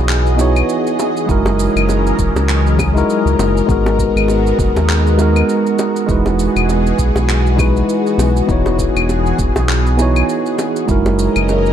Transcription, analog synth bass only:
0.00 0.63 B1 loud
1.29 1.69 F#1 loud
1.76 2.13 F#1 medium
2.19 2.31 E1 loud
2.36 3.03 C#2 medium
3.26 3.35 C#2 loud
3.38 3.62 F#1 loud
3.69 4.09 G#1 loud
4.16 4.53 G#1 medium
4.59 4.71 F#1 loud
4.76 5.43 D#2 loud
6.09 6.49 E1 loud
6.56 6.93 E1 medium
6.99 7.11 B1 medium
7.15 7.83 B1 loud
8.18 8.42 B1 loud
8.49 8.89 E1 loud
8.96 9.33 E1 medium
9.38 9.51 E1 loud
9.56 10.23 B1 loud
10.89 11.29 F#1 medium
11.36 11.73 F#1 medium

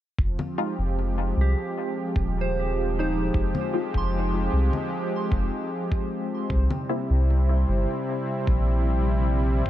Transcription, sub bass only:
0.19 0.37 F1 medium
0.79 1.33 F1 medium
1.37 1.55 C2 medium
2.16 3.31 D#1 medium
3.34 3.52 F1 medium
3.94 4.49 F1 medium
4.53 4.71 C2 medium
5.32 5.50 F1 medium
6.50 6.68 C2 medium
7.10 7.65 C2 medium
7.69 7.87 G1 medium
8.47 9.62 A#1 medium
9.66 9.70 C2 medium

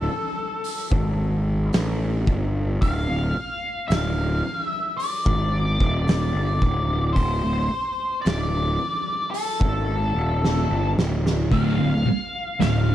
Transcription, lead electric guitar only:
0.00 1.70 A4 medium
2.82 3.87 F5 loud
3.88 4.63 F5 medium
4.63 5.01 E5 medium
4.97 7.11 D5 loud
7.13 8.21 C5 medium
8.22 9.28 D5 medium
9.31 10.91 A4 medium
11.52 12.60 F5 loud
12.61 12.95 F5 loud

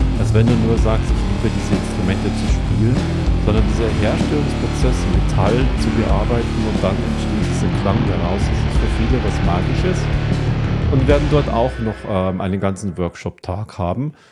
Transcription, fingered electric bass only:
0.00 0.14 F1 medium
0.16 0.45 D1 medium
0.46 0.75 E1 loud
0.78 1.07 F1 loud
1.09 2.45 D1 loud
2.49 2.63 F1 medium
2.64 2.93 D1 medium
2.95 3.24 E1 loud
3.26 3.55 F1 loud
3.57 4.78 D1 loud
4.82 5.11 F1 loud
5.14 5.28 G1 loud
5.29 5.44 D1 loud
5.45 5.60 G1 loud
5.61 5.76 C2 medium
5.77 6.07 D1 loud
6.09 7.36 D1 loud
7.41 7.71 F1 loud
7.72 7.88 G1 loud
7.90 8.05 D1 loud
8.06 8.22 G1 loud
8.23 8.39 C2 loud
8.40 8.73 D1 medium
8.75 10.97 D1 loud
11.09 11.38 D1 loud

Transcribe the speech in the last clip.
als wenn du nur sagst, ich liebe diese Instrumente zu spielen, sondern dieser Herstellungsprozess, Metall zu bearbeiten und dann entsteht dieser Klang daraus. Das ist für viele was Magisches. Und wir werden dort auch noch ähm, einen ganzen Workshop-Tag haben,